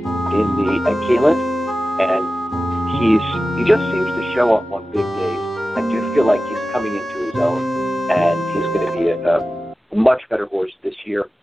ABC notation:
X:1
M:3/4
L:1/16
Q:1/4=74
K:Fm
V:1 name="Melodica"
A3 B c4 A4 | A4 B6 z2 | G3 B c4 d4 | c8 z4 |]
V:2 name="Felt piano"
z12 | z12 | z12 | z6 c =e e2 f2 |]
V:3 name="Felt piano" clef=bass
F,,2 C,2 A,2 C6 | F,,2 D,2 F,2 D6 | G,,2 G,2 B,2 D6 | C,2 G,2 =E,2 G6 |]